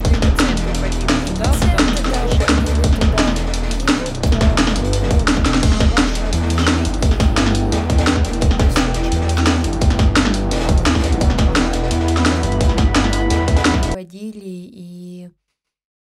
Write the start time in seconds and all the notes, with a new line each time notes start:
0.05 E1, kick, closed hi-hat
0.14 snare
0.22 kick, snare, closed hi-hat
0.39 snare, closed hi-hat
0.48 snare
0.57 snare, closed hi-hat
0.66 snare
0.75 closed hi-hat
0.83 snare
0.92 closed hi-hat
1.01 D#1, closed hi-hat
1.09 snare, closed hi-hat
1.18 closed hi-hat
1.27 D1, closed hi-hat
1.36 closed hi-hat
1.44 E1, kick, closed hi-hat
1.53 snare
1.62 kick, snare, closed hi-hat
1.79 E1, snare, closed hi-hat
1.88 snare
1.97 closed hi-hat, open hi-hat
2.05 snare
2.13 snare, closed hi-hat
2.31 kick, snare, closed hi-hat
2.40 snare, closed hi-hat
2.49 D2, snare, closed hi-hat
2.58 kick, snare
2.66 snare, closed hi-hat
2.75 closed hi-hat
2.84 E1, kick, closed hi-hat
2.93 snare
3.01 kick, snare, closed hi-hat
3.18 snare, closed hi-hat
3.28 snare
3.36 snare, closed hi-hat
3.46 snare
3.54 closed hi-hat
3.62 snare
3.71 closed hi-hat
3.80 closed hi-hat
3.84 D1
3.88 snare, closed hi-hat
3.97 closed hi-hat
4.06 C1, closed hi-hat
4.15 closed hi-hat
4.23 E1, kick, closed hi-hat
4.32 snare, closed hi-hat
4.41 kick, snare, closed hi-hat
4.49 closed hi-hat
4.58 E1, snare, closed hi-hat
4.67 snare, closed hi-hat
4.76 G1, closed hi-hat, open hi-hat
4.84 closed hi-hat
4.93 closed hi-hat
5.02 snare
5.11 E1, kick, closed hi-hat
5.19 closed hi-hat
5.28 snare, closed hi-hat
5.37 kick, snare
5.45 E1, snare, closed hi-hat
5.54 snare, closed hi-hat
5.63 E1 E4 B4 F#5 G5, kick, closed hi-hat, crash
5.72 snare
5.80 kick, snare, closed hi-hat
5.98 snare, closed hi-hat
6.15 E1, snare, closed hi-hat
6.24 snare
6.33 E2, closed hi-hat
6.42 snare
6.50 closed hi-hat
6.59 snare, closed hi-hat
6.67 snare, closed hi-hat
6.77 closed hi-hat
6.85 G1, closed hi-hat
6.94 closed hi-hat
7.03 kick, closed hi-hat
7.11 snare
7.20 kick, snare, closed hi-hat
7.37 snare, closed hi-hat
7.46 snare
7.54 closed hi-hat, open hi-hat
7.72 E2, snare, closed hi-hat
7.90 kick, snare, closed hi-hat
7.98 snare, closed hi-hat
8.07 snare, closed hi-hat
8.16 kick, snare
8.25 E1, snare, closed hi-hat
8.33 closed hi-hat
8.41 E1, kick, closed hi-hat
8.51 snare
8.59 kick, snare, closed hi-hat
8.77 snare, closed hi-hat
8.94 E1, snare, closed hi-hat
9.03 snare
9.12 E2, closed hi-hat
9.21 snare
9.29 closed hi-hat
9.38 snare, closed hi-hat
9.46 snare, closed hi-hat
9.56 closed hi-hat
9.64 G1, closed hi-hat
9.73 closed hi-hat
9.81 kick, closed hi-hat
9.90 snare, closed hi-hat
9.99 kick, snare, closed hi-hat
10.16 snare, closed hi-hat
10.25 snare
10.34 closed hi-hat, open hi-hat
10.51 E1, snare, closed hi-hat
10.56 snare, closed hi-hat
10.60 snare, closed hi-hat
10.69 kick, closed hi-hat
10.78 closed hi-hat
10.86 E2, snare, closed hi-hat
10.95 kick, snare, closed hi-hat
10.99 snare, closed hi-hat
11.04 snare, closed hi-hat
11.12 closed hi-hat
11.21 E1 B5, kick, closed hi-hat
11.30 snare
11.38 kick, snare, closed hi-hat
11.56 snare, closed hi-hat
11.73 E1, snare, closed hi-hat
11.82 snare
11.91 E2, closed hi-hat
12.00 snare
12.08 closed hi-hat
12.17 snare, closed hi-hat
12.26 snare, closed hi-hat
12.35 closed hi-hat
12.43 G1, closed hi-hat
12.52 closed hi-hat
12.61 kick, closed hi-hat
12.69 snare
12.78 kick, snare, closed hi-hat
12.95 snare, closed hi-hat
13.04 snare
13.13 closed hi-hat, open hi-hat
13.30 E2, snare, closed hi-hat
13.48 kick, snare, closed hi-hat
13.56 snare, closed hi-hat
13.65 snare, closed hi-hat
13.74 kick, snare
13.83 E1, snare, closed hi-hat